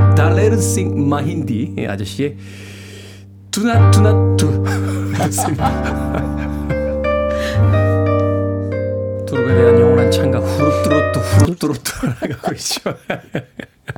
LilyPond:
<<
  \new Staff \with { instrumentName = "Harp" } { \time 6/8 \key g \minor \tempo 4. = 63 r2. | r2. | r2. | r4. c''8 d''4 |
ees''8 d''4 c''4 bes'8 | a'8 c''4 d''8 ees''4 | }
  \new Staff \with { instrumentName = "Harp" } { \time 6/8 \key g \minor <g, bes d' g'>2.~ | <g, bes d' g'>2. | <g, bes d' g'>2. | <d, a c' fis'>2. |
<g, bes d' g'>2. | <fis, a d'>2. | }
>>